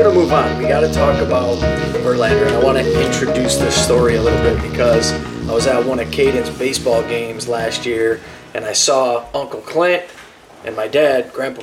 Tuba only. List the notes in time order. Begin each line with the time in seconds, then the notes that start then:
Already playing: F#2
0.29 D#2
0.62 D#2
1.29 F#2
1.61 C#2
1.94 B1
2.61 D#2
2.94 B1
3.27 C#2
3.94 D#2
4.26 D#2
4.60 D#2
5.26 A#1
5.59 A#1
5.92 D#2
6.59 A#1
6.92 A#1
7.26 B1
7.93 F#2
8.26 B1
8.59 C#2
9.26 G#1
9.59 G#1